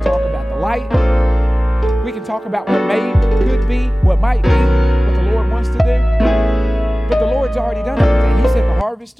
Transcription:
0, 0, Header, 1, 4, 480
1, 0, Start_track
1, 0, Tempo, 882353
1, 508, Time_signature, 4, 2, 24, 8
1, 4793, End_track
2, 0, Start_track
2, 0, Title_t, "Felt piano"
2, 0, Program_c, 0, 0
2, 31, Note_on_c, 0, 73, 94
2, 512, Note_on_c, 0, 72, 88
2, 524, Note_off_c, 0, 73, 0
2, 992, Note_on_c, 0, 69, 68
2, 1005, Note_off_c, 0, 72, 0
2, 1730, Note_off_c, 0, 69, 0
2, 1753, Note_on_c, 0, 70, 61
2, 1801, Note_off_c, 0, 70, 0
2, 1802, Note_on_c, 0, 69, 60
2, 1850, Note_off_c, 0, 69, 0
2, 1853, Note_on_c, 0, 67, 60
2, 1901, Note_off_c, 0, 67, 0
2, 1901, Note_on_c, 0, 69, 59
2, 1949, Note_off_c, 0, 69, 0
2, 3153, Note_on_c, 0, 76, 104
2, 3849, Note_off_c, 0, 76, 0
2, 3872, Note_on_c, 0, 75, 97
2, 4352, Note_on_c, 0, 74, 91
2, 4364, Note_off_c, 0, 75, 0
2, 4593, Note_on_c, 0, 72, 84
2, 4597, Note_off_c, 0, 74, 0
2, 4793, Note_off_c, 0, 72, 0
2, 4793, End_track
3, 0, Start_track
3, 0, Title_t, "Grand piano"
3, 0, Program_c, 1, 0
3, 0, Control_c, 1, 64, 127
3, 0, Note_on_c, 1, 57, 61
3, 0, Note_on_c, 1, 59, 57
3, 0, Note_on_c, 1, 61, 58
3, 0, Note_on_c, 1, 64, 58
3, 0, Note_on_c, 1, 68, 65
3, 481, Note_off_c, 1, 57, 0
3, 486, Note_off_c, 1, 59, 0
3, 490, Note_off_c, 1, 61, 0
3, 492, Note_on_c, 1, 58, 61
3, 495, Note_off_c, 1, 64, 0
3, 499, Note_off_c, 1, 68, 0
3, 501, Note_on_c, 1, 60, 58
3, 510, Note_on_c, 1, 62, 53
3, 514, Control_c, 1, 64, 0
3, 519, Note_on_c, 1, 65, 57
3, 528, Note_on_c, 1, 69, 70
3, 611, Control_c, 1, 64, 127
3, 1441, Note_off_c, 1, 58, 0
3, 1445, Note_off_c, 1, 60, 0
3, 1450, Note_off_c, 1, 62, 0
3, 1452, Note_on_c, 1, 55, 60
3, 1454, Note_off_c, 1, 65, 0
3, 1459, Note_off_c, 1, 69, 0
3, 1462, Note_on_c, 1, 59, 59
3, 1470, Note_on_c, 1, 62, 56
3, 1476, Control_c, 1, 64, 0
3, 1480, Note_on_c, 1, 66, 58
3, 1488, Note_on_c, 1, 69, 66
3, 1563, Control_c, 1, 64, 127
3, 2401, Note_off_c, 1, 55, 0
3, 2406, Note_off_c, 1, 59, 0
3, 2410, Note_off_c, 1, 62, 0
3, 2414, Note_on_c, 1, 54, 74
3, 2415, Note_off_c, 1, 66, 0
3, 2419, Note_off_c, 1, 69, 0
3, 2422, Note_on_c, 1, 59, 65
3, 2431, Note_on_c, 1, 61, 68
3, 2436, Control_c, 1, 64, 0
3, 2440, Note_on_c, 1, 51, 68
3, 2449, Note_on_c, 1, 70, 79
3, 2523, Control_c, 1, 64, 127
3, 3362, Note_off_c, 1, 54, 0
3, 3366, Note_off_c, 1, 59, 0
3, 3371, Note_off_c, 1, 61, 0
3, 3372, Note_on_c, 1, 57, 65
3, 3375, Note_off_c, 1, 51, 0
3, 3380, Note_off_c, 1, 70, 0
3, 3381, Note_on_c, 1, 59, 60
3, 3390, Note_on_c, 1, 60, 48
3, 3396, Control_c, 1, 64, 0
3, 3399, Note_on_c, 1, 64, 60
3, 3408, Note_on_c, 1, 68, 68
3, 3425, Note_off_c, 1, 60, 0
3, 3425, Note_on_c, 1, 61, 57
3, 3481, Control_c, 1, 64, 127
3, 4321, Note_off_c, 1, 57, 0
3, 4325, Note_off_c, 1, 59, 0
3, 4333, Note_on_c, 1, 58, 63
3, 4335, Note_off_c, 1, 64, 0
3, 4339, Note_off_c, 1, 68, 0
3, 4342, Note_on_c, 1, 60, 59
3, 4348, Note_off_c, 1, 61, 0
3, 4351, Note_on_c, 1, 62, 54
3, 4356, Control_c, 1, 64, 0
3, 4359, Note_on_c, 1, 65, 58
3, 4369, Note_on_c, 1, 69, 70
3, 4437, Control_c, 1, 64, 127
3, 4793, Note_off_c, 1, 58, 0
3, 4793, Note_off_c, 1, 60, 0
3, 4793, Note_off_c, 1, 62, 0
3, 4793, Note_off_c, 1, 65, 0
3, 4793, Note_off_c, 1, 69, 0
3, 4793, End_track
4, 0, Start_track
4, 0, Title_t, "808-style bass"
4, 0, Program_c, 2, 38
4, 0, Note_on_c, 2, 33, 101
4, 488, Note_off_c, 2, 33, 0
4, 510, Note_on_c, 2, 34, 105
4, 1087, Note_off_c, 2, 34, 0
4, 1711, Note_on_c, 2, 31, 98
4, 2170, Note_off_c, 2, 31, 0
4, 2191, Note_on_c, 2, 31, 103
4, 2420, Note_off_c, 2, 31, 0
4, 2431, Note_on_c, 2, 35, 101
4, 3128, Note_off_c, 2, 35, 0
4, 3151, Note_on_c, 2, 33, 102
4, 4328, Note_off_c, 2, 33, 0
4, 4351, Note_on_c, 2, 34, 105
4, 4793, Note_off_c, 2, 34, 0
4, 4793, End_track
0, 0, End_of_file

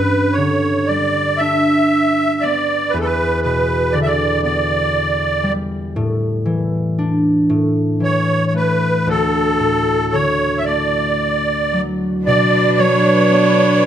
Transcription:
0, 0, Header, 1, 5, 480
1, 0, Start_track
1, 0, Key_signature, 2, "major"
1, 0, Tempo, 1045296
1, 877, Tempo, 1010101
1, 1361, Time_signature, 6, 3, 24, 8
1, 2797, Tempo, 1029160
1, 3757, Tempo, 1058201
1, 6413, End_track
2, 0, Start_track
2, 0, Title_t, "Accordion"
2, 0, Program_c, 0, 21
2, 0, Note_on_c, 0, 71, 62
2, 151, Note_on_c, 0, 73, 56
2, 161, Note_off_c, 0, 71, 0
2, 396, Note_on_c, 0, 74, 62
2, 404, Note_off_c, 0, 73, 0
2, 631, Note_on_c, 0, 76, 66
2, 645, Note_off_c, 0, 74, 0
2, 1114, Note_on_c, 0, 74, 63
2, 1130, Note_off_c, 0, 76, 0
2, 1345, Note_on_c, 0, 71, 66
2, 1365, Note_off_c, 0, 74, 0
2, 1386, Note_off_c, 0, 71, 0
2, 1394, Note_on_c, 0, 69, 54
2, 1414, Note_on_c, 0, 71, 65
2, 1425, Note_off_c, 0, 69, 0
2, 1587, Note_off_c, 0, 71, 0
2, 1594, Note_on_c, 0, 71, 56
2, 1830, Note_on_c, 0, 74, 61
2, 1843, Note_off_c, 0, 71, 0
2, 1868, Note_off_c, 0, 74, 0
2, 1880, Note_on_c, 0, 76, 56
2, 1896, Note_on_c, 0, 74, 65
2, 1907, Note_off_c, 0, 76, 0
2, 2065, Note_off_c, 0, 74, 0
2, 2072, Note_on_c, 0, 74, 62
2, 2594, Note_off_c, 0, 74, 0
2, 3768, Note_on_c, 0, 73, 68
2, 3958, Note_off_c, 0, 73, 0
2, 3964, Note_on_c, 0, 73, 46
2, 3995, Note_off_c, 0, 73, 0
2, 4006, Note_on_c, 0, 71, 58
2, 4244, Note_off_c, 0, 71, 0
2, 4247, Note_on_c, 0, 69, 67
2, 4719, Note_on_c, 0, 73, 64
2, 4732, Note_off_c, 0, 69, 0
2, 4923, Note_on_c, 0, 76, 48
2, 4931, Note_off_c, 0, 73, 0
2, 4954, Note_off_c, 0, 76, 0
2, 4955, Note_on_c, 0, 74, 57
2, 5481, Note_off_c, 0, 74, 0
2, 5687, Note_on_c, 0, 74, 70
2, 5923, Note_on_c, 0, 73, 72
2, 5930, Note_off_c, 0, 74, 0
2, 6413, Note_off_c, 0, 73, 0
2, 6413, End_track
3, 0, Start_track
3, 0, Title_t, "Cello"
3, 0, Program_c, 1, 42
3, 5679, Note_on_c, 1, 62, 72
3, 6413, Note_off_c, 1, 62, 0
3, 6413, End_track
4, 0, Start_track
4, 0, Title_t, "String section"
4, 0, Program_c, 2, 48
4, 5683, Note_on_c, 2, 62, 61
4, 5686, Note_on_c, 2, 54, 64
4, 5687, Note_on_c, 2, 71, 74
4, 6413, Note_off_c, 2, 54, 0
4, 6413, Note_off_c, 2, 62, 0
4, 6413, Note_off_c, 2, 71, 0
4, 6413, End_track
5, 0, Start_track
5, 0, Title_t, "Harp"
5, 0, Program_c, 3, 46
5, 0, Note_on_c, 3, 43, 40
5, 0, Note_on_c, 3, 57, 37
5, 0, Note_on_c, 3, 61, 36
5, 0, Note_on_c, 3, 64, 39
5, 169, Note_on_c, 3, 50, 34
5, 197, Note_off_c, 3, 61, 0
5, 387, Note_off_c, 3, 64, 0
5, 413, Note_on_c, 3, 55, 36
5, 483, Note_off_c, 3, 57, 0
5, 647, Note_on_c, 3, 62, 39
5, 1126, Note_on_c, 3, 59, 37
5, 1366, Note_on_c, 3, 40, 50
5, 1385, Note_off_c, 3, 43, 0
5, 1385, Note_off_c, 3, 50, 0
5, 1385, Note_off_c, 3, 55, 0
5, 1608, Note_on_c, 3, 47, 37
5, 1841, Note_on_c, 3, 50, 41
5, 1863, Note_off_c, 3, 47, 0
5, 1970, Note_off_c, 3, 62, 0
5, 2074, Note_off_c, 3, 59, 0
5, 2076, Note_on_c, 3, 59, 45
5, 2551, Note_on_c, 3, 55, 44
5, 2802, Note_on_c, 3, 45, 52
5, 2820, Note_off_c, 3, 40, 0
5, 2820, Note_off_c, 3, 50, 0
5, 2820, Note_off_c, 3, 55, 0
5, 3033, Note_on_c, 3, 52, 42
5, 3280, Note_on_c, 3, 62, 43
5, 3512, Note_off_c, 3, 45, 0
5, 3518, Note_on_c, 3, 45, 51
5, 3538, Note_off_c, 3, 52, 0
5, 3538, Note_off_c, 3, 59, 0
5, 3753, Note_on_c, 3, 52, 39
5, 3997, Note_on_c, 3, 57, 37
5, 4238, Note_on_c, 3, 38, 45
5, 4254, Note_off_c, 3, 45, 0
5, 4254, Note_off_c, 3, 52, 0
5, 4476, Note_on_c, 3, 45, 35
5, 4562, Note_off_c, 3, 62, 0
5, 4720, Note_on_c, 3, 50, 34
5, 4733, Note_off_c, 3, 45, 0
5, 4962, Note_off_c, 3, 57, 0
5, 4964, Note_on_c, 3, 57, 39
5, 5446, Note_on_c, 3, 54, 32
5, 5690, Note_on_c, 3, 47, 54
5, 5702, Note_off_c, 3, 38, 0
5, 5702, Note_off_c, 3, 50, 0
5, 5702, Note_off_c, 3, 54, 0
5, 5926, Note_on_c, 3, 54, 41
5, 6161, Note_on_c, 3, 59, 47
5, 6399, Note_on_c, 3, 62, 51
5, 6413, Note_off_c, 3, 47, 0
5, 6413, Note_off_c, 3, 54, 0
5, 6413, Note_off_c, 3, 57, 0
5, 6413, Note_off_c, 3, 59, 0
5, 6413, Note_off_c, 3, 62, 0
5, 6413, End_track
0, 0, End_of_file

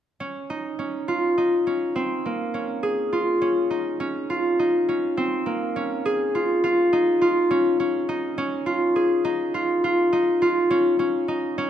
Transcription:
0, 0, Header, 1, 2, 480
1, 0, Start_track
1, 0, Key_signature, -5, "minor"
1, 0, Tempo, 583658
1, 169, Time_signature, 11, 3, 24, 8
1, 9615, End_track
2, 0, Start_track
2, 0, Title_t, "Harp"
2, 0, Program_c, 0, 46
2, 166, Note_on_c, 0, 61, 51
2, 410, Note_on_c, 0, 63, 43
2, 645, Note_off_c, 0, 61, 0
2, 648, Note_on_c, 0, 61, 46
2, 889, Note_on_c, 0, 65, 52
2, 1128, Note_off_c, 0, 63, 0
2, 1132, Note_on_c, 0, 63, 45
2, 1367, Note_off_c, 0, 61, 0
2, 1371, Note_on_c, 0, 61, 42
2, 1608, Note_on_c, 0, 60, 53
2, 1658, Note_off_c, 0, 61, 0
2, 1855, Note_on_c, 0, 58, 42
2, 2089, Note_on_c, 0, 61, 47
2, 2139, Note_off_c, 0, 60, 0
2, 2327, Note_on_c, 0, 68, 54
2, 2567, Note_off_c, 0, 65, 0
2, 2570, Note_on_c, 0, 65, 47
2, 2805, Note_off_c, 0, 61, 0
2, 2808, Note_on_c, 0, 61, 54
2, 3043, Note_off_c, 0, 63, 0
2, 3046, Note_on_c, 0, 63, 45
2, 3286, Note_off_c, 0, 61, 0
2, 3289, Note_on_c, 0, 61, 52
2, 3531, Note_off_c, 0, 65, 0
2, 3535, Note_on_c, 0, 65, 57
2, 3774, Note_off_c, 0, 63, 0
2, 3778, Note_on_c, 0, 63, 46
2, 4015, Note_off_c, 0, 61, 0
2, 4018, Note_on_c, 0, 61, 50
2, 4197, Note_off_c, 0, 68, 0
2, 4255, Note_on_c, 0, 60, 57
2, 4304, Note_off_c, 0, 61, 0
2, 4487, Note_off_c, 0, 58, 0
2, 4490, Note_on_c, 0, 58, 44
2, 4737, Note_on_c, 0, 61, 55
2, 4786, Note_off_c, 0, 60, 0
2, 4979, Note_on_c, 0, 68, 56
2, 5217, Note_off_c, 0, 65, 0
2, 5220, Note_on_c, 0, 65, 51
2, 5455, Note_off_c, 0, 65, 0
2, 5458, Note_on_c, 0, 65, 67
2, 5694, Note_off_c, 0, 63, 0
2, 5697, Note_on_c, 0, 63, 51
2, 5930, Note_off_c, 0, 65, 0
2, 5933, Note_on_c, 0, 65, 57
2, 6169, Note_off_c, 0, 61, 0
2, 6173, Note_on_c, 0, 61, 61
2, 6409, Note_off_c, 0, 61, 0
2, 6412, Note_on_c, 0, 61, 54
2, 6648, Note_off_c, 0, 63, 0
2, 6651, Note_on_c, 0, 63, 55
2, 6849, Note_off_c, 0, 68, 0
2, 6886, Note_off_c, 0, 61, 0
2, 6890, Note_on_c, 0, 61, 66
2, 7120, Note_off_c, 0, 65, 0
2, 7123, Note_on_c, 0, 65, 51
2, 7135, Note_off_c, 0, 58, 0
2, 7366, Note_on_c, 0, 68, 56
2, 7600, Note_off_c, 0, 63, 0
2, 7604, Note_on_c, 0, 63, 65
2, 7844, Note_off_c, 0, 65, 0
2, 7847, Note_on_c, 0, 65, 54
2, 8089, Note_off_c, 0, 65, 0
2, 8092, Note_on_c, 0, 65, 61
2, 8324, Note_off_c, 0, 63, 0
2, 8328, Note_on_c, 0, 63, 57
2, 8564, Note_off_c, 0, 65, 0
2, 8567, Note_on_c, 0, 65, 61
2, 8800, Note_off_c, 0, 61, 0
2, 8803, Note_on_c, 0, 61, 63
2, 9036, Note_off_c, 0, 61, 0
2, 9039, Note_on_c, 0, 61, 56
2, 9236, Note_off_c, 0, 68, 0
2, 9275, Note_off_c, 0, 63, 0
2, 9279, Note_on_c, 0, 63, 56
2, 9519, Note_off_c, 0, 61, 0
2, 9523, Note_on_c, 0, 61, 69
2, 9615, Note_off_c, 0, 61, 0
2, 9615, Note_off_c, 0, 63, 0
2, 9615, Note_off_c, 0, 65, 0
2, 9615, End_track
0, 0, End_of_file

